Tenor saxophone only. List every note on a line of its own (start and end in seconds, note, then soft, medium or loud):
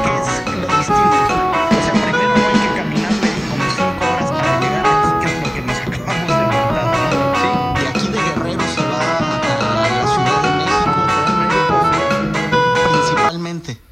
0.00 0.25 C#4 medium
0.72 0.80 A4 medium
0.89 1.27 G#4 medium
1.29 1.54 F#4 medium
1.53 1.97 E4 medium
1.95 2.12 D#4 medium
2.13 2.73 B4 loud
3.79 3.89 C#4 medium
4.01 4.20 B3 medium
4.18 4.33 C#4 medium
4.32 4.47 D#4 medium
4.46 4.61 E4 medium
4.59 4.83 F#4 medium
4.84 5.23 G#4 medium
6.29 6.50 E4 loud
6.52 6.72 C#4 medium
6.70 6.86 D#4 loud
6.84 6.97 E4 loud
6.97 7.15 D#4 medium
7.13 7.37 C#4 medium
7.35 7.76 B3 medium
8.78 9.07 D#4 medium
9.06 9.20 E4 medium
9.20 9.49 D#4 medium
9.47 9.61 C#4 medium
9.61 9.76 D#4 medium
9.75 9.89 E4 loud
9.89 10.04 F#4 medium
10.03 10.19 G#4 medium
10.17 10.32 F#4 loud
10.30 10.42 G#4 medium
10.43 10.72 F#4 medium
10.71 10.85 G#4 medium
10.86 11.52 A4 loud
11.51 11.72 B4 loud
11.70 11.83 G#4 loud
11.84 11.99 A4 loud
11.98 12.19 C#5 medium
12.52 12.74 B4 loud
12.76 13.19 B4 loud
13.17 13.29 G#4 medium